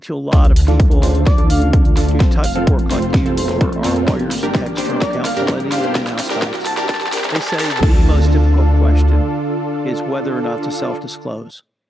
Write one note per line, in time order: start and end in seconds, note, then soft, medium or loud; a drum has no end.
0.33 0.66 D2 loud
0.33 2.18 D3 medium
0.33 0.46 D4 medium
0.33 2.18 D4 medium
0.33 0.46 F4 medium
0.33 2.18 F4 medium
0.33 2.18 A4 medium
0.33 0.46 A4 loud
0.33 kick loud
0.33 snare soft
0.33 closed hi-hat medium
0.33 riser medium
0.45 closed hi-hat soft
0.56 open hi-hat loud
0.68 1.01 D2 medium
0.68 1.00 D4 medium
0.68 1.00 F4 medium
0.68 1.00 A4 medium
0.68 snare soft
0.68 closed hi-hat soft
0.80 kick loud
0.80 closed hi-hat medium
0.91 closed hi-hat soft
1.03 1.36 D2 medium
1.03 1.35 D4 medium
1.03 1.35 F4 medium
1.03 1.35 C5 loud
1.03 snare soft
1.03 open hi-hat medium
1.15 closed hi-hat soft
1.26 1.45 D5 medium
1.26 kick loud
1.26 snare soft
1.26 closed hi-hat medium
1.38 1.71 D2 medium
1.38 1.71 D4 medium
1.38 1.71 F4 medium
1.38 1.71 A4 medium
1.38 closed hi-hat soft
1.50 1.69 F5 medium
1.50 open hi-hat loud
1.62 closed hi-hat soft
1.73 1.94 D2 loud
1.73 1.94 D4 medium
1.73 1.94 F4 medium
1.73 1.94 A4 medium
1.73 kick loud
1.73 closed hi-hat medium
1.85 closed hi-hat soft
1.97 2.18 D2 medium
1.97 2.17 D4 medium
1.97 2.17 F4 medium
1.97 2.17 A4 medium
1.97 snare medium
1.97 open hi-hat medium
2.09 closed hi-hat soft
2.20 2.53 F1 medium
2.20 4.06 A3 medium
2.20 4.06 C4 medium
2.20 2.33 C4 medium
2.20 4.06 F4 medium
2.20 2.33 F4 medium
2.20 2.33 A4 loud
2.20 kick loud
2.20 snare medium
2.20 closed hi-hat medium
2.32 closed hi-hat soft
2.44 2.51 F5 medium
2.44 open hi-hat loud
2.55 2.88 F1 medium
2.55 2.88 C4 medium
2.55 2.88 F4 medium
2.55 2.88 A4 medium
2.55 2.63 F5 medium
2.55 closed hi-hat soft
2.67 kick loud
2.67 closed hi-hat medium
2.79 closed hi-hat soft
2.91 3.23 F1 loud
2.91 3.23 C4 medium
2.91 3.23 F4 medium
2.91 3.23 C5 loud
2.91 snare medium
2.91 open hi-hat medium
3.02 closed hi-hat soft
3.14 kick loud
3.14 snare medium
3.14 closed hi-hat medium
3.26 3.59 F1 loud
3.26 3.58 C4 medium
3.26 3.58 F4 medium
3.26 3.58 A4 medium
3.26 closed hi-hat soft
3.37 3.45 C5 medium
3.37 open hi-hat loud
3.49 3.57 C5 medium
3.49 snare medium
3.49 closed hi-hat soft
3.61 3.82 F1 loud
3.61 3.82 C4 medium
3.61 3.82 F4 medium
3.61 3.82 A4 medium
3.61 kick loud
3.61 closed hi-hat medium
3.73 closed hi-hat soft
3.84 4.05 F2 medium
3.84 4.05 C4 medium
3.84 4.05 F4 medium
3.84 4.05 A4 medium
3.84 snare medium
3.84 open hi-hat medium
3.96 closed hi-hat soft
4.08 4.41 G1 loud
4.08 5.93 A#3 medium
4.08 5.93 D4 medium
4.08 4.21 D4 medium
4.08 4.21 G4 medium
4.08 7.79 G4 medium
4.08 4.21 A#4 medium
4.08 kick loud
4.08 snare medium
4.08 closed hi-hat medium
4.19 closed hi-hat soft
4.31 snare medium
4.31 open hi-hat loud
4.43 4.76 G1 medium
4.43 4.75 D4 medium
4.43 4.75 G4 medium
4.43 4.75 A#4 medium
4.43 closed hi-hat soft
4.55 kick loud
4.55 snare medium
4.55 closed hi-hat medium
4.66 closed hi-hat soft
4.78 4.99 G1 medium
4.78 5.00 D4 medium
4.78 5.00 G4 medium
4.78 5.00 C5 medium
4.78 snare medium
4.78 open hi-hat medium
4.90 closed hi-hat soft
5.01 5.34 G1 medium
5.01 5.14 D4 medium
5.01 5.14 G4 medium
5.01 5.14 A#4 loud
5.01 5.20 D5 medium
5.01 kick loud
5.01 snare medium
5.01 closed hi-hat medium
5.13 closed hi-hat soft
5.25 5.44 F5 medium
5.25 snare medium
5.25 open hi-hat loud
5.37 5.69 G2 loud
5.37 5.69 D4 medium
5.37 5.69 G4 medium
5.37 5.69 A#4 medium
5.37 closed hi-hat soft
5.48 kick loud
5.48 snare medium
5.48 closed hi-hat medium
5.60 closed hi-hat soft
5.72 5.93 G2 medium
5.72 5.93 D4 medium
5.72 5.93 G4 medium
5.72 5.93 C5 loud
5.72 5.91 F5 medium
5.72 snare medium
5.72 open hi-hat loud
5.84 closed hi-hat soft
5.95 6.28 C2 loud
5.95 7.81 C3 medium
5.95 7.81 C4 medium
5.95 6.08 D4 medium
5.95 7.81 E4 medium
5.95 6.08 G4 medium
5.95 6.08 A#4 loud
5.95 kick loud
5.95 snare medium
5.95 closed hi-hat medium
6.07 snare medium
6.07 closed hi-hat soft
6.19 snare medium
6.19 open hi-hat loud
6.30 6.40 C2 medium
6.30 6.40 D4 medium
6.30 6.40 G4 medium
6.30 6.40 A#4 medium
6.30 snare medium
6.30 closed hi-hat soft
6.42 6.75 C2 medium
6.42 6.55 D4 medium
6.42 6.55 G4 medium
6.42 6.55 A#4 loud
6.42 kick loud
6.42 snare medium
6.42 closed hi-hat medium
6.54 snare medium
6.54 closed hi-hat soft
6.65 6.73 A5 medium
6.65 snare medium
6.65 open hi-hat medium
6.77 6.87 C2 loud
6.77 6.87 D4 medium
6.77 6.87 G4 medium
6.77 6.87 A#4 medium
6.77 6.85 A5 medium
6.77 snare medium
6.77 closed hi-hat soft
6.89 7.10 C2 loud
6.89 7.02 G4 medium
6.89 6.96 A5 medium
6.89 kick loud
6.89 snare loud
6.89 closed hi-hat medium
6.95 snare medium
7.01 7.08 A5 medium
7.01 snare loud
7.01 closed hi-hat soft
7.07 snare medium
7.12 7.34 C2 loud
7.12 7.25 D4 medium
7.12 7.25 G4 medium
7.12 7.25 A#4 loud
7.12 snare loud
7.12 open hi-hat loud
7.18 snare medium
7.24 snare loud
7.24 closed hi-hat soft
7.30 snare loud
7.36 7.57 C2 loud
7.36 7.49 D4 medium
7.36 7.49 G4 medium
7.36 7.49 A#4 loud
7.36 kick loud
7.36 snare loud
7.36 closed hi-hat medium
7.42 snare medium
7.48 7.83 A5 loud
7.48 snare medium
7.48 closed hi-hat soft
7.53 snare medium
7.59 7.80 C2 loud
7.59 7.72 D4 medium
7.59 7.72 G4 medium
7.59 7.72 A#4 loud
7.59 snare loud
7.59 open hi-hat medium
7.65 snare loud
7.71 snare loud
7.71 closed hi-hat soft
7.77 snare loud
7.83 9.19 D2 loud
7.83 10.95 D3 medium
7.83 10.95 D4 medium
7.83 10.95 F4 medium
7.83 10.95 A4 medium
7.83 kick loud
7.83 crash medium